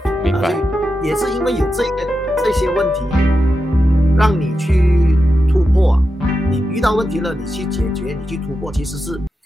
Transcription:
X:1
M:4/4
L:1/16
Q:1/4=155
K:Cm
V:1 name="Grand piano"
G2 F3 G2 A G3 A G2 F2 | G2 =B3 c2 d B3 c d2 z2 | z16 | z16 |
z16 | z16 |]
V:2 name="Synth keys"
z16 | z16 | [E,G,CEG]16- | [E,G,CEG]16 |
[D,G,=B,DG]16- | [D,G,=B,DG]16 |]
V:3 name="808-style bass" clef=bass
G,,,2 G,,2 z2 G,,,8- G,,,2 | G,,,8- G,,,2 G,,,4 A,,, G,,, | C,,4 z2 C,,6 z4 | C,,8- C,,2 C,,4 z2 |
G,,,2 G,,2 z2 G,,,8- G,,,2 | G,,,8- G,,,2 G,,,4 A,,, z |]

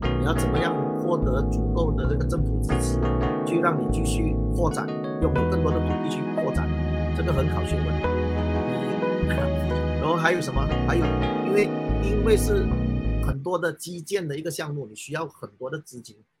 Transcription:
X:1
M:4/4
L:1/16
Q:"Swing 16ths" 1/4=90
K:E
V:1 name="Upright piano"
z16 | z16 | B6 d6 z4 | B6 B2 c2 B3 z3 |
z16 |]
V:2 name="String section"
z16 | z16 | [F,FGd]16- | [F,FGd]16 |
[A,B,]16 |]
V:3 name="Tine electric piano"
z16 | z12 [Af] [Fd] c [DB]- | [DB] z12 z3 | z16 |
z16 |]
V:4 name="Tine electric piano"
[D,A,B,CF]2 [D,A,B,CF] [D,A,B,CG]6- [D,A,B,CG] z6 | [D,A,B,CF]2 [D,A,B,CF] [C,D,A,B,CF]6- [C,D,A,B,CF] z6 | [E,G,B,DF]2 [E,G,B,DF] [G,B,DEF]6- [G,B,DEF] z6 | [E,G,B,DF]2 [E,G,B,DG] [G,B,DEF]6- [G,B,DEF] z6 |
[D,A,B,CF]2 [D,A,B,CF] [D,A,B,CG]6- [D,A,B,CG] z6 |]
V:5 name="Fingered electric bass" clef=bass
B,,,4 z3 A,,,4- A,,, B,,,2 A,,,2 | B,,,4 z3 A,,,4- A,,, z3 D,, | E,,4 z3 D,,4- D,, E,,2 D,,2 | E,,4 z3 D,,4- D,, z3 A,,, |
B,,,4 z3 A,,,4- A,,, B,,,2 A,,,2 |]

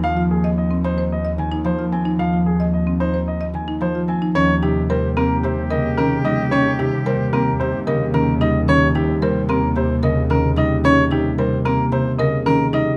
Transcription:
X:1
M:4/4
L:1/16
Q:1/4=111
K:Ebmix
V:1 name="Grand piano"
f z A z e z c z e z a z c z a z | f z A z e z c z e z a z c z a z | d z G z c z B z c z e z B z e z | d z G z c z B z c z e z B z e z |
d z G z c z B z c z e z B z e z | d z G z c z B z c z e z B z e z |]
V:2 name="Soprano saxophone"
z16 | z16 | G16- | G12- G3 z |
z16 | z16 |]
V:3 name="Marimba"
z F z e z C z c z e z E z F z E | z F z e z C z c z e z E z F z E | D z E z B z C z G z B z D z E z | D z E z B z C z G z B z D z E z |
D z E z B z C z G z B z D z E z | D z E z B z C z G z B z D z E z |]
V:4 name="Harp" clef=bass
[E,F,CE]6 E4 E,2 F,2 C2 | F,6 E4 E,2 F,2 C2 | E,2 C,2 G,2 B,2 C,2 D,2 E,2 G,2 | E,2 C,2 G,2 B,2 C,2 D,2 E,2 G,2 |
E,2 C,2 G,2 B,2 C,2 D,2 E,2 G,2 | E,2 C,2 G,2 B,2 C,2 D,2 E,2 G,2 |]
V:5 name="Double bass section" clef=bass
E,,16- | E,,16 | E,,16- | E,,16- |
E,,16- | E,,16 |]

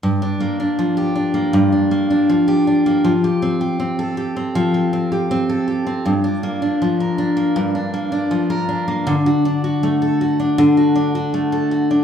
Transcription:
X:1
M:4/4
L:1/16
Q:1/4=80
K:Gm
V:1 name="Steel-string acoustic guitar"
G,, D B, D F, G D B, G,, D B, D F, G D B, | F, G C G C A G C F, G C G C A G C | G,, D B, D F, B D B, G,, D B, D F, B D B, | D, ^F D F A, A F D D, F D F A, A F D |]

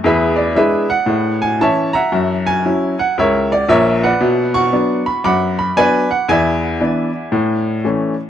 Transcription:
X:1
M:4/4
L:1/8
Q:"Swing" 1/4=115
K:A
V:1 name="Upright piano"
[GBe] d [GBe] f2 g [cea] [ef_b]- | [ef_b] g2 f [^Ace] d [Ace] [=Bdf]- | [Bdf] [fc']2 b [fbd'] b [Bdg] f | [deg]6- [deg] z |]
V:2 name="Upright piano" clef=bass
E,,2 [G,DE]2 A,,2 [E,CE]2 | F,,2 [F,CE]2 C,,2 [^A,,,^A,,]2 | B,,2 [F,B,D]2 F,,2 [F,B,D]2 | E,,2 [E,B,D]2 A,,2 [E,A,C]2 |]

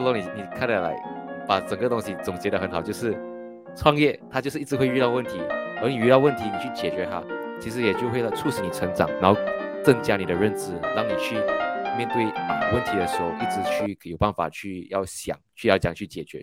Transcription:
X:1
M:3/4
L:1/16
Q:1/4=117
K:Bbm
V:1 name="Grand piano"
f e d f e f g b a f d f | e d c e d e f d e B2 c | c4 d4 z4 | [K:Bb] d c B2 c d e2 f2 e2 |
f g f2 d4 B4 | B A G2 A B c2 d2 c2 | d e d2 B4 G4 | e d c2 d e f2 g2 a2 |
g f e2 f g a2 ^f2 d2 |]
V:2 name="Grand piano"
F,,4 [=A,CF]4 [F,,_A,_CD]4 | [G,,B,D]4 [F,,F,B,F]4 [F,,F,=A,F]4 | [B,,B,F]4 F,,4 B,,,4 | [K:Bb] B,, B, D B, F, D B, F, A,, F, C F |
B,, B, D B, F, D B, F, D B, F, D | G,, G, B, G, D, B, G, D, ^F,, A, D A | G,, G, D G, D, D G, D, D G, D, D | C, C E C G, E C G, C, B, C B |
F,, A, C A A, C A A, ^F,, A, C A |]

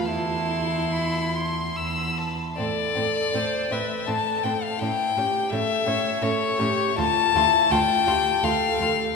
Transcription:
X:1
M:3/4
L:1/16
Q:1/4=81
K:Am
V:1 name="Violin"
c'8 b3 z | d6 e2 a2 g f | g4 e4 ^c4 | a4 g4 f4 |]
V:2 name="Viola"
E8 z4 | A4 c2 B2 A4 | E2 G2 A2 ^c2 A2 G2 | F2 E2 F2 G2 A4 |]
V:3 name="Violin"
a4 b2 c'2 e'2 a2 | C2 C2 C2 C2 C2 C2 | ^C2 C2 C2 C2 C2 C2 | F2 F2 F2 F2 F2 F2 |]
V:4 name="Cello" clef=bass
E,,8 E,,3 z | A,,2 A,,2 A,,2 A,,2 A,,2 A,,2 | A,,2 A,,2 A,,2 A,,2 A,,2 A,,2 | D,,2 D,,2 D,,2 D,,2 D,,2 D,,2 |]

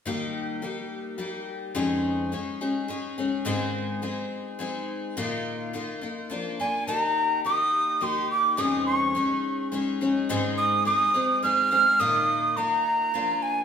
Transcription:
X:1
M:3/4
L:1/8
Q:1/4=105
K:Eb
V:1 name="Tin whistle"
z6 | z6 | z6 | z4 z a |
b2 e'2 c' d' | e' _d'3 z2 | z e' e'2 f'2 | e'2 b3 a |]
V:2 name="Twelve-string acoustic guitar"
[E,G,B,EG]2 [G,B,EG]2 [G,B,EG]2 | [F,,E,A,_DEA]2 [A,DEA] [A,DEA] [A,DEA] [A,DEA] | [A,,E,A,CEA]2 [A,CEA]2 [A,CEA]2 | [B,,E,B,EF]2 [E,B,EF] [B,EF] [F,B,DF] [B,DF] |
[E,B,EG]2 [E,B,EG]2 [E,B,EG]2 | [F,,E,A,_DEA]2 [A,DEA]2 [A,DEA] [A,DEA] | [A,,E,A,CEA]2 [A,CEA] [A,CEA] [A,CEA] [A,CEA] | [B,,E,B,EF]2 [E,B,EF]2 [F,B,DF]2 |]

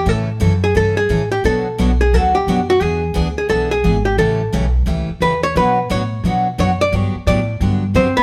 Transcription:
X:1
M:4/4
L:1/16
Q:"Swing" 1/4=175
K:Amix
V:1 name="Hollow-body jazz guitar"
A6 ^G2 A2 G4 =G2 | A6 ^G2 A2 =G4 F2 | ^G6 G2 A2 G4 =G2 | A6 z6 B2 c2 |
B4 c4 z4 c2 d2 | c4 d4 z4 [=C=c]2 [B,B]2 |]
V:2 name="Steel-string acoustic guitar"
[C,E,A,CA]2 z2 [C,E,A,CA] z3 [C,E,A,CA]2 z2 [C,E,A,CA] z3 | [B,,F,B,DFc]2 z2 [B,,F,B,DFc] z3 [B,,F,B,DFc]2 z2 [B,,F,B,DFc] z3 | [E,B,D^G]2 z2 [E,B,DG] z3 [E,B,DG]2 z2 [E,B,DG] z3 | [C,E,A,CG]2 z2 [C,E,A,CG] z3 [C,E,A,CG]2 z2 [C,E,A,CG] z3 |
[B,,F,B,DFc]2 z2 [B,,F,B,DFc] z3 [B,,F,B,DFc]2 z2 [B,,F,B,DFc] z3 | [D,F,B,DG]2 z2 [D,F,B,DG] z3 [D,F,B,DG]2 z2 [D,F,B,DG] z3 |]
V:3 name="Upright bass" clef=bass
A,,4 F,,4 G,,4 A,,4 | B,,4 B,,,4 D,,4 F,,4 | E,,4 D,,4 B,,,4 ^G,,,4 | A,,,4 B,,,4 C,,2 z2 E,,4 |
B,,4 A,,4 B,,4 F,,4 | G,,2 z2 A,,4 G,,4 F,,2 z2 |]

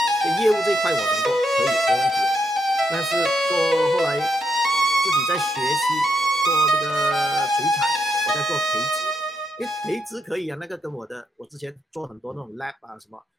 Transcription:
X:1
M:3/4
L:1/16
Q:"Swing" 1/4=132
K:G#m
V:1 name="Violin"
(3g2 =g2 ^g2 e4 d2 B2 | c2 e2 =g2 g2 ^g2 =g2 | (3e2 d2 e2 c4 B2 e2 | =g2 a2 c'4 d'2 ^g2 |
a2 b2 c'4 d'2 d2 | d2 =g2 ^g4 a g3 | d8- d2 z2 | g2 z8 z2 |]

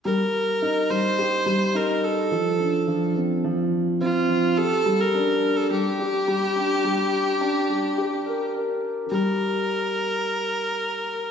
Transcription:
X:1
M:4/4
L:1/16
Q:1/4=106
K:Gm
V:1 name="Viola"
B6 c6 B2 A2- | A6 z6 F4 | A3 B4 A G8- | G12 z4 |
B16 |]
V:2 name="Upright piano"
G,2 z2 E2 G,2 G2 G,2 E2 z2 | F,2 D2 F,2 C2 F,2 z2 C2 F,2 | G2 G,2 D2 z2 G,2 G2 G,2 D2 | G,2 z2 D2 G,2 G2 B2 B2 z2 |
G,2 z12 z2 |]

